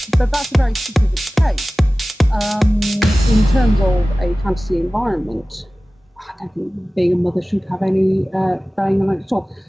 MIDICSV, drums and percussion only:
0, 0, Header, 1, 2, 480
1, 0, Start_track
1, 0, Tempo, 413793
1, 1594, Time_signature, 4, 2, 24, 8
1, 10384, End_track
2, 0, Start_track
2, 0, Title_t, "Drums"
2, 34, Note_on_c, 9, 42, 65
2, 150, Note_off_c, 9, 42, 0
2, 154, Note_on_c, 9, 36, 114
2, 154, Note_on_c, 9, 42, 67
2, 270, Note_off_c, 9, 36, 0
2, 270, Note_off_c, 9, 42, 0
2, 394, Note_on_c, 9, 46, 99
2, 510, Note_off_c, 9, 46, 0
2, 514, Note_on_c, 9, 42, 67
2, 630, Note_off_c, 9, 42, 0
2, 634, Note_on_c, 9, 36, 113
2, 634, Note_on_c, 9, 42, 69
2, 750, Note_off_c, 9, 36, 0
2, 750, Note_off_c, 9, 42, 0
2, 874, Note_on_c, 9, 46, 97
2, 990, Note_off_c, 9, 46, 0
2, 994, Note_on_c, 9, 42, 67
2, 1110, Note_off_c, 9, 42, 0
2, 1114, Note_on_c, 9, 36, 115
2, 1114, Note_on_c, 9, 42, 69
2, 1230, Note_off_c, 9, 36, 0
2, 1230, Note_off_c, 9, 42, 0
2, 1354, Note_on_c, 9, 46, 103
2, 1470, Note_off_c, 9, 46, 0
2, 1474, Note_on_c, 9, 42, 66
2, 1590, Note_off_c, 9, 42, 0
2, 1594, Note_on_c, 9, 36, 109
2, 1594, Note_on_c, 9, 42, 70
2, 1710, Note_off_c, 9, 36, 0
2, 1710, Note_off_c, 9, 42, 0
2, 1834, Note_on_c, 9, 46, 98
2, 1950, Note_off_c, 9, 46, 0
2, 1954, Note_on_c, 9, 42, 67
2, 2070, Note_off_c, 9, 42, 0
2, 2074, Note_on_c, 9, 36, 114
2, 2074, Note_on_c, 9, 42, 67
2, 2190, Note_off_c, 9, 36, 0
2, 2190, Note_off_c, 9, 42, 0
2, 2314, Note_on_c, 9, 46, 104
2, 2430, Note_off_c, 9, 46, 0
2, 2434, Note_on_c, 9, 42, 66
2, 2550, Note_off_c, 9, 42, 0
2, 2554, Note_on_c, 9, 36, 112
2, 2554, Note_on_c, 9, 42, 69
2, 2670, Note_off_c, 9, 36, 0
2, 2670, Note_off_c, 9, 42, 0
2, 2794, Note_on_c, 9, 46, 97
2, 2910, Note_off_c, 9, 46, 0
2, 2914, Note_on_c, 9, 42, 68
2, 3030, Note_off_c, 9, 42, 0
2, 3034, Note_on_c, 9, 36, 111
2, 3034, Note_on_c, 9, 42, 70
2, 3150, Note_off_c, 9, 36, 0
2, 3150, Note_off_c, 9, 42, 0
2, 3274, Note_on_c, 9, 46, 99
2, 3390, Note_off_c, 9, 46, 0
2, 3394, Note_on_c, 9, 42, 67
2, 3510, Note_off_c, 9, 42, 0
2, 3514, Note_on_c, 9, 38, 102
2, 3514, Note_on_c, 9, 43, 104
2, 3514, Note_on_c, 9, 49, 89
2, 3630, Note_off_c, 9, 38, 0
2, 3630, Note_off_c, 9, 43, 0
2, 3630, Note_off_c, 9, 49, 0
2, 10384, End_track
0, 0, End_of_file